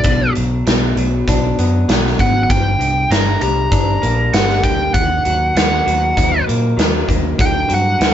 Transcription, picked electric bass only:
0.04 0.28 B1 medium
0.38 0.61 B1 medium
0.67 0.91 B1 medium
0.97 1.21 B1 medium
1.27 1.51 B1 medium
1.59 1.82 F#2 medium
1.88 2.13 B1 medium
2.20 2.44 G#1 medium
2.50 2.74 G1 medium
2.79 3.04 C2 medium
3.10 3.35 G1 medium
3.42 3.66 C2 medium
3.72 3.96 G1 medium
4.03 4.27 A#1 medium
4.34 4.58 G1 medium
4.63 4.87 D2 medium
4.94 5.18 D#2 medium
5.26 5.50 D#2 medium
5.55 5.79 D#2 medium
5.87 6.11 D#2 medium
6.17 6.41 D#2 medium
6.49 6.72 A#2 medium
6.78 7.01 D#2 medium
7.08 7.32 D#2 medium
7.39 7.63 D2 medium
7.71 7.94 G2 medium
8.01 8.13 D2 medium

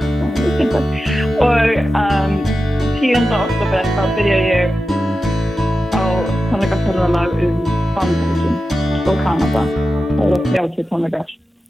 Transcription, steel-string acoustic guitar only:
0.01 0.35 A3 soft
0.01 0.35 D4 soft
0.01 0.36 F#4 medium
0.35 0.70 D3 medium
0.35 0.71 A3 medium
0.35 0.71 D4 medium
0.35 0.69 F#4 medium
0.71 1.05 A3 soft
0.71 1.06 D4 medium
0.71 1.05 F#4 medium
1.05 2.10 D3 medium
1.05 2.12 A3 medium
1.05 2.10 D4 medium
1.05 2.09 F#4 medium
2.10 2.45 A3 soft
2.10 2.45 D4 medium
2.10 2.45 F#4 medium
2.45 2.80 D3 medium
2.45 2.80 A3 medium
2.45 2.80 D4 medium
2.45 2.78 F#4 medium
2.80 3.14 A3 soft
2.80 3.15 D4 soft
2.80 3.14 F#4 medium
3.15 3.49 A2 medium
3.15 3.50 E3 medium
3.15 3.50 A3 medium
3.15 3.49 C#4 loud
3.15 3.48 E4 loud
3.49 3.83 A3 medium
3.49 3.84 C#4 medium
3.49 3.84 E4 medium
3.84 4.88 E3 medium
3.84 4.90 A3 medium
3.84 4.89 C#4 medium
3.84 4.87 E4 medium
4.88 5.22 A3 soft
4.88 5.22 C#4 medium
4.88 5.23 E4 medium
5.22 5.58 E3 medium
5.22 5.58 A3 medium
5.22 5.57 C#4 medium
5.22 5.56 E4 medium
5.57 5.91 A3 soft
5.57 5.91 C#4 soft
5.57 5.92 E4 medium
5.92 6.27 A2 medium
5.92 6.27 E3 medium
5.92 6.28 A3 medium
5.92 6.26 C#4 medium
5.92 6.25 E4 medium
6.26 6.60 A3 soft
6.26 6.61 C#4 soft
6.26 6.62 E4 medium
6.61 7.66 E3 medium
6.61 7.67 A3 medium
6.61 7.65 C#4 medium
6.61 7.64 E4 medium
7.65 8.00 A3 soft
7.65 8.00 C#4 soft
7.65 8.01 E4 soft
8.00 8.36 E3 medium
8.00 8.36 A3 medium
8.00 8.35 C#4 medium
8.00 8.34 E4 medium
8.35 8.69 A3 soft
8.35 8.70 C#4 soft
8.35 8.71 E4 medium
8.70 9.05 D3 medium
8.70 9.05 A3 medium
8.70 9.05 D4 medium
8.70 9.04 F#4 medium
9.05 9.39 A3 soft
9.05 9.40 D4 medium
9.05 9.40 F#4 medium
9.39 10.44 D3 medium
9.39 10.47 A3 medium
9.39 10.46 D4 medium
9.39 10.44 F#4 medium
10.45 10.57 A3 soft
10.45 10.57 D4 soft
10.45 10.57 F#4 soft

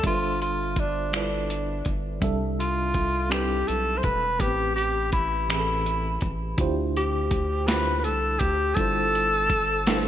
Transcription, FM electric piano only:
0.03 0.81 G3 medium
0.03 0.82 D4 medium
0.03 0.83 F4 medium
0.03 0.83 E5 medium
0.07 0.84 A4 medium
0.07 0.13 B4 medium
0.14 0.87 C5 medium
1.12 1.91 G3 medium
1.12 1.91 D4 medium
1.12 1.91 E4 medium
1.12 1.92 F4 soft
1.12 1.92 A4 soft
1.12 1.92 B4 medium
2.20 2.99 C3 medium
2.20 2.99 G3 medium
2.20 3.00 D4 medium
2.20 3.01 A4 medium
2.20 3.00 E5 medium
3.29 4.09 G3 medium
3.29 4.08 C4 medium
3.29 4.09 D4 medium
3.29 3.39 D#4 soft
3.34 4.11 B4 medium
3.39 4.13 E4 medium
4.39 5.18 A2 medium
4.39 5.18 E3 medium
4.39 4.47 B3 medium
4.39 5.19 G4 medium
4.39 5.20 B4 medium
4.48 5.22 C4 medium
5.48 6.27 A2 medium
5.48 6.27 E3 medium
5.48 6.28 C4 medium
5.48 6.28 G4 medium
5.53 5.58 G#4 medium
5.59 6.32 A4 medium
6.57 7.36 D3 medium
6.57 7.36 D4 medium
6.57 7.37 E4 medium
6.57 7.37 F4 medium
6.57 7.38 G4 medium
6.57 7.38 C5 medium
7.68 8.46 D3 medium
7.68 8.46 D4 medium
7.68 8.46 E4 medium
7.68 8.47 F4 medium
7.68 8.47 G4 medium
7.72 8.48 C5 medium
8.76 9.54 G3 medium
8.76 9.55 D4 medium
8.76 9.55 E4 medium
8.76 9.56 F4 medium
8.80 9.56 A4 medium
8.80 9.57 C5 medium
9.86 10.08 G3 medium
9.86 10.08 D4 medium
9.86 10.08 E4 medium
9.86 10.08 F4 medium
9.86 10.08 A4 medium
9.91 9.95 B4 medium
9.97 10.08 C5 medium

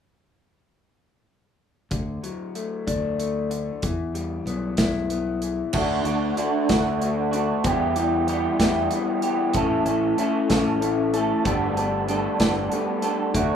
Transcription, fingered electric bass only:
1.91 2.19 D2 medium
2.87 3.70 D2 medium
3.83 4.38 E2 medium
4.46 4.74 B1 medium
4.79 5.61 B1 medium
5.73 6.01 D2 medium
6.05 6.33 D2 medium
6.70 7.52 D2 medium
7.64 8.46 E2 loud
8.59 8.87 E2 medium
9.54 9.82 A1 medium
9.85 10.13 A1 medium
10.50 11.32 A1 medium
11.45 12.26 G1 loud
12.40 12.67 G1 medium
13.34 13.55 D2 medium

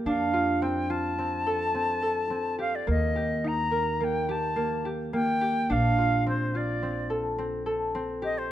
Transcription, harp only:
0.00 1.53 A#3 medium
0.00 0.12 D#4 medium
0.00 2.14 G4 medium
0.00 0.21 A#4 medium
0.06 2.86 D4 medium
0.33 0.89 F4 medium
0.62 1.18 C4 medium
0.90 3.42 F4 medium
1.19 1.74 C4 medium
1.47 2.02 A4 medium
1.74 2.30 C4 medium
2.03 2.93 A4 medium
2.30 5.30 C4 medium
2.59 3.15 G4 medium
2.87 4.00 A#3 medium
3.16 4.28 G4 medium
3.44 5.76 D#4 medium
3.71 5.84 A#4 medium
4.00 4.56 A#3 medium
4.29 4.85 G4 medium
4.56 5.13 A#3 medium
4.85 5.41 G4 medium
5.13 7.16 A#3 medium
5.41 7.77 G4 medium
5.70 8.50 D4 medium
5.98 6.54 F4 medium
6.27 6.82 C4 medium
6.55 8.51 F4 medium
6.83 7.38 C4 medium
7.10 7.66 A4 medium
7.38 7.94 C4 medium
7.66 8.51 A4 medium
7.95 8.51 C4 medium
8.22 8.51 G4 medium

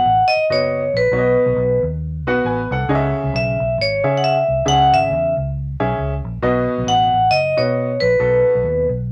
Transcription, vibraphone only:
0.00 0.27 F#5 loud
0.28 0.39 D#5 loud
0.52 0.97 C#5 medium
0.97 1.80 B4 medium
3.36 3.76 E5 medium
3.82 4.19 C#5 medium
4.17 4.22 F#5 medium
4.24 4.64 E5 loud
4.68 4.94 F#5 loud
4.94 5.34 E5 medium
6.88 7.28 F#5 loud
7.31 7.58 D#5 loud
7.58 8.03 C#5 medium
8.00 8.85 B4 medium

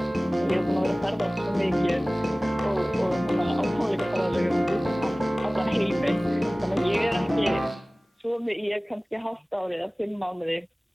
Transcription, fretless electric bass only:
0.00 0.12 D2 loud
0.14 0.50 F2 medium
0.48 0.66 A#1 loud
0.67 0.83 F2 medium
0.84 1.01 A#1 loud
1.01 1.51 A#1 loud
1.54 1.70 E2 medium
1.71 1.87 D2 medium
1.89 2.05 D2 loud
2.06 2.23 A1 loud
2.24 2.40 D2 loud
2.41 2.91 D2 medium
2.93 3.28 B1 medium
3.28 3.45 A#1 loud
3.46 3.62 F2 loud
3.63 3.80 A#1 loud
3.81 4.30 A#1 loud
4.32 4.67 F2 medium
4.67 4.84 D2 loud
4.85 5.01 A1 loud
5.02 5.19 D2 medium
5.20 5.69 D2 loud
5.72 6.07 B1 medium
6.07 6.24 A#1 loud
6.25 6.41 F2 loud
6.42 6.58 A#1 medium
6.59 6.92 A#1 medium
6.94 7.10 E2 medium
7.11 7.27 D2 medium
7.28 7.44 C2 medium
7.47 7.63 C2 medium

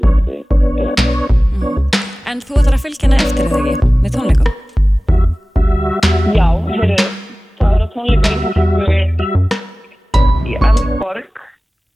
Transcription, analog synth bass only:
0.03 0.27 B1 loud
0.51 0.86 A1 medium
0.98 1.22 B1 loud
1.30 1.65 B1 loud
1.77 1.89 C#2 medium
2.56 2.80 B1 loud
3.03 3.52 A1 medium
3.51 3.75 B1 medium
3.82 4.18 B1 loud
4.30 4.42 C#2 medium
5.09 5.32 E2 medium
5.56 5.92 D2 medium
6.03 6.27 E2 loud
6.35 6.71 E2 loud
6.82 6.94 F#2 medium
7.61 7.85 E2 loud
8.09 8.44 D2 medium
8.56 8.80 E2 medium
8.87 9.23 E2 loud
9.35 9.47 F#2 medium
10.14 10.38 B1 loud
10.61 10.97 A1 medium

